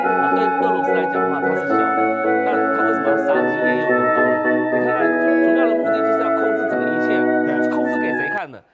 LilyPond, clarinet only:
\new Staff \with { instrumentName = "Clarinet" } { \time 6/8 \key fis \dorian \tempo 4. = 72 a'4 cis''8 b'8 a'8 b'16 cis''16 | \key b \mixolydian a'8 cis''8 b'8 a'4 gis'8 | fis'4 a'8 gis'8 fis'8 gis'16 a'16 | gis'8 cis''8 b'8 a'4 gis'8 |
fis'4. r4. | }